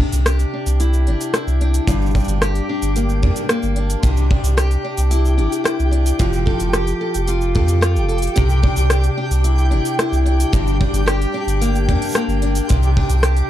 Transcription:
Already playing: C3 G4 G5
0.00 D4
0.12 C2, open hi-hat, cabasa
0.26 G4, cross-stick, open hi-hat, cabasa
0.39 open hi-hat, cabasa
0.54 D4
0.66 C2, open hi-hat, cabasa
0.80 E4, open hi-hat, cabasa
0.93 cabasa
1.07 G1 D4, open hi-hat
1.21 open hi-hat, cabasa
1.34 E4, cross-stick, open hi-hat, cabasa
1.47 C2, cabasa
1.61 D4, open hi-hat
1.74 open hi-hat, cabasa
1.87 G1 G2, kick, open hi-hat, cabasa
2.02 cabasa
2.06 cabasa
2.11 cabasa
2.15 D4, kick, cabasa
2.20 cabasa
2.24 G1, cabasa
2.28 open hi-hat, cabasa
2.42 G4, cross-stick, open hi-hat, cabasa
2.55 open hi-hat, cabasa
2.69 D4
2.82 G1, open hi-hat, cabasa
2.96 A#3, open hi-hat, cabasa
3.09 cabasa
3.23 G2 D4, kick, open hi-hat
3.36 open hi-hat, cabasa
3.49 A#3, cross-stick, open hi-hat, cabasa
3.63 G1, cabasa
3.76 D4, open hi-hat
3.90 open hi-hat, cabasa
4.03 C2 C3, kick, open hi-hat, cabasa
4.17 cabasa
4.30 D4, kick
4.44 C2, open hi-hat, cabasa
4.57 G4, cross-stick, open hi-hat, cabasa
4.71 open hi-hat, cabasa
4.84 D4
4.97 C2, open hi-hat, cabasa
5.11 E4, open hi-hat, cabasa
5.25 cabasa
5.38 G1 D4, open hi-hat
5.52 open hi-hat, cabasa
5.64 E4, cross-stick, open hi-hat, cabasa
5.79 C2, cabasa
5.91 D4, open hi-hat
6.06 open hi-hat, cabasa
6.19 F1 F3, kick, open hi-hat, cabasa
6.33 cabasa
6.46 A4, kick
6.60 F1, open hi-hat, cabasa
6.73 G4, cross-stick, open hi-hat, cabasa
6.87 open hi-hat, cabasa
7.01 A4
7.14 F1, open hi-hat, cabasa
7.28 F4, open hi-hat, cabasa
7.41 cabasa
7.55 F2 A4, kick, open hi-hat
7.68 open hi-hat, cabasa
7.81 F4, cross-stick, open hi-hat, cabasa
7.96 F1, cabasa
8.08 A4, open hi-hat
8.18 open hi-hat
8.22 open hi-hat, cabasa
8.27 open hi-hat
8.36 C2 C3, kick, open hi-hat, cabasa
8.49 cabasa
8.63 D4, kick
8.76 C2, open hi-hat, cabasa
8.90 G4, cross-stick, open hi-hat, cabasa
9.04 open hi-hat, cabasa
9.17 D4
9.31 C2, open hi-hat, cabasa
9.44 E4, open hi-hat, cabasa
9.58 cabasa
9.71 G1 D4, open hi-hat
9.85 open hi-hat, cabasa
9.99 E4, cross-stick, open hi-hat, cabasa
10.12 C2, cabasa
10.26 D4, open hi-hat
10.40 open hi-hat, cabasa
10.53 G1 G2, kick, open hi-hat, cabasa
10.67 cabasa
10.80 D4, kick
10.93 G1, open hi-hat, cabasa
11.06 G4, cross-stick, open hi-hat, cabasa
11.22 open hi-hat, cabasa
11.34 D4
11.47 G1, open hi-hat, cabasa
11.61 A#3, open hi-hat, cabasa
11.75 cabasa
11.89 G2 D4, kick, open hi-hat
12.02 open hi-hat, cabasa
12.04 cabasa
12.07 cabasa
12.09 cabasa
12.11 cabasa
12.13 cross-stick, open hi-hat, cabasa
12.15 A#3, cabasa
12.28 G1, cabasa
12.42 D4, open hi-hat
12.55 open hi-hat, cabasa
12.69 C2 C3, kick, open hi-hat, cabasa
12.83 cabasa
12.97 D4, kick
13.09 C2, open hi-hat, cabasa
13.23 G4, cross-stick, open hi-hat, cabasa
13.37 open hi-hat, cabasa

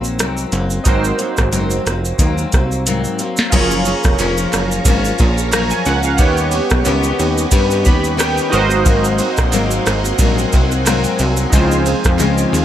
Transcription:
Already playing: A#1 F#3 A#3 C4 D#4 F#4 A#4 C5
0.04 shaker
0.19 C2 G#2 F#3 A#3 C4, cross-stick, closed hi-hat, shaker
0.37 shaker
0.52 F#1 F#3 A#3 C4, closed hi-hat, shaker
0.70 shaker
0.84 G#1 G#2 F#3 A#3 C4 D#4 F#4 A#4, kick, closed hi-hat, shaker
0.89 C5
1.04 shaker
1.18 F#3 A#3 C4, closed hi-hat, shaker
1.37 G#1, kick, cross-stick, shaker
1.51 F#1 G#2 F#3 A#3 C4, closed hi-hat, shaker
1.70 shaker
1.85 F1 F#3 A#3 C4, cross-stick, closed hi-hat, shaker
2.05 shaker
2.19 D#2 G#2 F#3 A#3 C4, kick, closed hi-hat, shaker
2.38 shaker
2.52 C2 F#3 A#3 C4, kick, cross-stick, closed hi-hat, shaker
2.72 shaker
2.86 G#2 F#3 A#3 C4, closed hi-hat, shaker
3.04 shaker
3.19 F#3 A#3 C4, closed hi-hat, shaker
3.37 snare, shaker
3.50 F#1 F#2 F3 A#3 C#4 F4 G#4 A#4 F5 A#5 C#6, kick, crash, ride, shaker
3.55 C#5
3.71 shaker
3.85 F3 A#3 C#4, ride, shaker
4.04 F1, kick, cross-stick, shaker
4.19 F1 F3 A#3 C#4, clap, ride, shaker
4.37 shaker
4.52 F#1 F3 A#3 C#4, cross-stick, clap, ride, shaker
4.71 shaker
4.85 G#1 F#2 F3 A#3 C#4, kick, ride, shaker
5.05 shaker
5.18 A#1 F3 A#3 C#4, kick, ride, shaker
5.38 shaker
5.52 F#2 F3 A#3 C#4 A#5, cross-stick, clap, ride, shaker
5.70 G#5, shaker
5.86 C#2 F3 A#3 C#4 F#5, ride, shaker
6.03 F5, shaker
6.17 D#2 D#3 B3 C#4 G4 B4 D#5 F#5, kick, ride, shaker
6.22 C#5
6.37 shaker
6.51 B3 C#4 G4, ride, shaker
6.70 B1, kick, cross-stick, shaker
6.84 C#2 D#3 B3 C#4 G4, clap, ride, shaker
7.03 shaker
7.18 D#2 B3 C#4 G4, ride, shaker
7.38 shaker
7.51 G2 D#3 B3 C#4 G4, kick, ride, shaker
7.71 shaker
7.85 D#2 B3 C#4 G4 B5, kick, ride, shaker
8.04 shaker
8.17 D#3 B3 C#4 G4 G5, cross-stick, clap, ride, shaker
8.37 shaker
8.50 G#1 F#3 A#3 C4 D#4 F#4 A#4 D#5 F#5 G#5 C6, ride, shaker
8.55 C5
8.70 shaker
8.85 G#2 F#3 A#3 C4, kick, ride, shaker
9.04 shaker
9.18 F#3 A#3 C4, ride, shaker
9.37 A#1, kick, cross-stick, shaker
9.53 G#1 G#2 F#3 A#3 C4, clap, ride, shaker
9.71 shaker
9.86 G#1 F#3 A#3 C4, cross-stick, clap, ride, shaker
10.05 shaker
10.19 A#1 G#2 F#3 A#3 C4, kick, ride, shaker
10.38 shaker
10.53 C2 F#3 A#3 C4, kick, ride, shaker
10.72 shaker
10.86 G#2 F#3 A#3 C4, cross-stick, clap, ride, shaker
11.04 shaker
11.19 C2 F#3 A#3 C4, ride, shaker
11.37 shaker
11.50 C#2 C#3 F3 G#3 C4 D#4 E4 G#4 F5, kick, ride, shaker
11.55 F4 C5
11.71 shaker
11.86 F3 G#3 C4, ride, shaker
12.04 F2, kick, cross-stick, shaker
12.19 C#2 C#3 F3 G#3 C4, clap, ride, shaker
12.38 shaker
12.52 D#2 F3 G#3 C4, ride, shaker

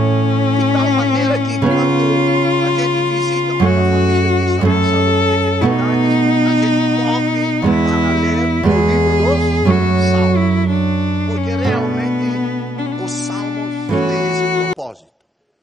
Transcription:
Already playing: A2 A3 C#4
1.62 C#3 B3
1.66 C#4 F4
3.60 F#2 A3
3.64 C#4 F#4
4.61 F#2 A3 C#4
4.67 A4
5.61 B2 A3 B3 E4
5.66 D#4
7.62 E2 G#3 B3
7.68 E4
8.63 E2 G#3 B3
8.68 G#4
9.65 F#2 F#3 A3
9.70 F#4
10.37 E4
10.70 D4
11.37 C#4
11.65 B2 A3 D4
11.71 B3
12.78 D4
12.86 C#4
12.92 D4
13.89 E3 A3 C#4
13.94 F#4

